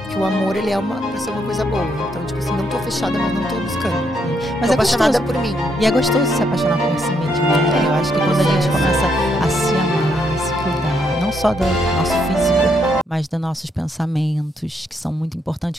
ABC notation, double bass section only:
X:1
M:6/8
L:1/8
Q:3/8=83
K:Ab
V:1 name="Double bass section" clef=bass
A,,,3 E,,3 | C,,3 C,,3 | B,,,3 F,,,3 | D,,3 D,,3 |
[K:F] D,,3 D,,3 | D,,3 D,,3 | C,,3 D,,3 | C,,4- C,, z |
F,,,3 C,,3 |]